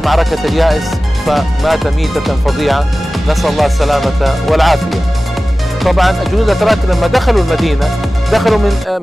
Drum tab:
CC |----------------|----------------|x---------------|----------------|
RD |----------------|----------------|x---x---x---x---|x---x---x---x---|
HH |xxoxxxoxxxoxxxox|xxoxxxoxxxoxxxox|xxoxxxoxxxoxxxox|xxoxxxoxxxoxxxox|
SH |xx-xxx-xxx-xxx-x|xx-xxx-xxx-xxx-x|xx-xxx-xxx-xxx-x|xx-xxx-xxx-xxx-x|
SD |----o-------o---|----o-------oooo|----o-------o---|----o-------o---|
CG |------o----o----|--o---o---o---o-|------o----o----|------o---o---o-|
BD |o---o---o---o---|o---o---o---o---|o---o---o---o---|o---o---o---o---|

CC |----------------|
RD |x---x---x---x---|
HH |xxoxxxoxxxoxxxox|
SH |xx-xxx-xxx-xxx-x|
SD |----o-------o---|
CG |------o----o----|
BD |o---o---o---o---|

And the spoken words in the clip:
معركة اليائس فمات ميتة فظيعة. نسأل الله السلامة والعافية. طبعا الجنود الاتراك لما دخلوا المدينة دخلوا من